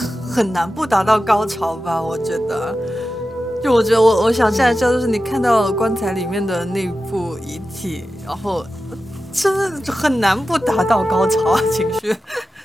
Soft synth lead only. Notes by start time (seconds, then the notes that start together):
0.75 G4
1.98 A4
2.60 B4
3.83 A4
5.08 G4
10.61 B4
10.69 A4
11.93 A4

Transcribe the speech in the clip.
很难不达到高潮吧？我觉得，就我觉得我我想现在知道，就是你看到棺材里面的那部遗体，然后真的很难不达到高潮啊，情绪。